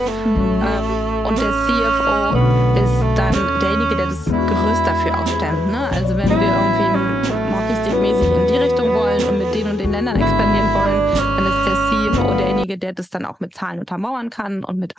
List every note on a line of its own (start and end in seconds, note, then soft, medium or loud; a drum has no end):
0.00 0.33 F#1 medium
0.00 2.28 A3 soft
0.00 0.35 C#4 soft
0.00 2.34 E4 soft
0.00 2.35 G#4 soft
0.00 2.36 B4 soft
0.06 1.40 A3 medium
0.06 snare soft
0.36 2.28 A1 medium
0.36 2.32 C#4 soft
0.36 brush sweep soft
0.40 2.34 F#4 soft
1.36 2.34 C#4 medium
1.36 brush sweep soft
1.36 snare soft
1.36 hi-hat pedal soft
2.30 3.27 B1 medium
2.30 4.27 A3 soft
2.30 4.29 C#4 soft
2.30 brush sweep soft
2.35 4.31 D3 soft
2.35 3.03 B3 medium
2.41 4.33 F#4 soft
3.01 3.35 A3 medium
3.30 4.24 D#2 medium
3.30 4.12 C#4 medium
3.30 brush sweep soft
3.30 snare soft
3.30 hi-hat pedal soft
4.26 5.87 E2 medium
4.26 6.23 G#3 soft
4.26 6.25 B3 soft
4.26 brush sweep soft
4.33 6.26 D4 soft
4.33 5.90 E4 medium
4.37 6.29 F#4 soft
5.26 5.73 G#4 soft
5.26 brush sweep soft
5.26 snare soft
5.26 hi-hat pedal soft
5.53 5.94 B4 soft
5.79 6.08 C#5 soft
5.91 6.22 B1 medium
5.91 snare soft
6.04 6.36 D5 soft
6.24 8.16 A1 medium
6.24 10.16 F#3 soft
6.24 10.13 B3 soft
6.24 brush sweep soft
6.24 snare soft
6.29 7.87 C#4 soft
6.29 7.90 E4 soft
6.29 6.96 E4 medium
6.95 7.32 C#4 medium
7.23 brush sweep soft
7.23 snare soft
7.23 hi-hat pedal soft
7.30 7.94 A3 medium
7.89 10.16 C#4 soft
7.89 10.17 E4 soft
7.89 9.83 F#4 soft
7.89 snare soft
7.93 9.86 B3 medium
8.21 9.80 E2 medium
8.21 brush sweep soft
8.21 snare soft
8.87 9.37 B4 soft
9.18 9.80 A4 soft
9.18 brush sweep soft
9.18 snare soft
9.18 hi-hat pedal soft
9.51 10.01 G#4 soft
9.83 10.13 D#2 medium
9.83 10.21 F#4 soft
10.12 11.09 G#1 medium
10.12 12.10 G#3 soft
10.12 12.10 B3 soft
10.17 12.13 D3 soft
10.17 10.87 E4 medium
10.17 brush sweep soft
10.22 12.15 F#4 soft
10.86 11.21 D4 medium
11.13 12.07 G#1 medium
11.13 brush sweep soft
11.13 snare soft
11.13 hi-hat pedal soft
11.19 12.20 C#4 medium
12.08 12.64 A3 soft
12.08 12.64 B3 soft
12.12 12.64 G1 medium
12.12 12.64 D4 soft
12.12 brush sweep soft
12.12 snare soft
12.18 12.64 B3 medium
12.18 12.64 F4 soft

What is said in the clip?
Mhm. Ähm, und der CFO ist dann derjenige, der das Gerüst dafür auch stemmt. Ne? Also wenn wir irgendwie Hockeystick-mäßig in die Richtung wollen und mit den und den Ländern expandieren wollen, dann ist der CFO derjenige, der das dann auch mit Zahlen untermauern kann und mit